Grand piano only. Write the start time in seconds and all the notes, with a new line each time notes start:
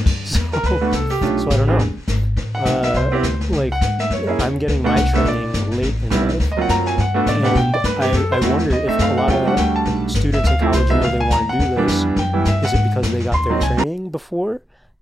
0.53 A#4
0.66 B4
0.81 A3 B3 D4 F#4
0.94 A4
1.11 G4
1.22 A3 C#4 D4 F4
1.67 B3 C4 D4 G#4
2.55 F#5
2.84 E5
2.97 C5
3.12 B3 C4 E4 G4
3.72 F#5
4.00 E5
4.13 C#5
4.27 A#3 C#4 E4 G#4
4.84 A3 B3 D4 F#4 F#5
5.13 A3 B3 D4 A4 E5
5.28 D5
6.10 G3 B3 C4 E4
6.52 D#5
6.57 F#3 A#3 C4 F4
6.62 F#5
6.70 A#5
6.87 G#5
7.00 F#5
7.14 A3 B3 D4 F#4 A4
7.29 D5
7.43 A3 B3 D4 G4 F#5
7.57 G5
7.74 D5
7.85 B4
8.02 G4
8.15 A4
8.32 C5
8.42 A3 C4 E4 F#4
8.73 D#5
8.87 A3 C4 D#4 A4 E5
9.02 F5
9.18 F#5
9.27 F#3 G#3 C#4 F4 G5
9.45 G3 A3 D4 F#4 F#5
9.59 G5
9.76 A5
10.34 E5
10.47 F5
10.61 F3 A3 C4 E4 A4
10.74 C5
10.89 F3 G#3 B3 D#4 E5
11.05 F5
11.20 G#5
11.33 A#5
11.49 F#5
11.76 E3 G3 B3 D4
12.19 G5
12.33 E3 G3 B3 E4
12.48 E5
12.65 F#5
13.34 C6
13.50 F#3 A#3 C4 D#4
13.63 G#5
13.77 G3 C4 D4 F4 A#5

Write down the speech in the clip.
So so I don't know. Uh like I'm getting my training late in life. And I I wonder if a lot of students in college know they want to do this. Is it because they got their training before?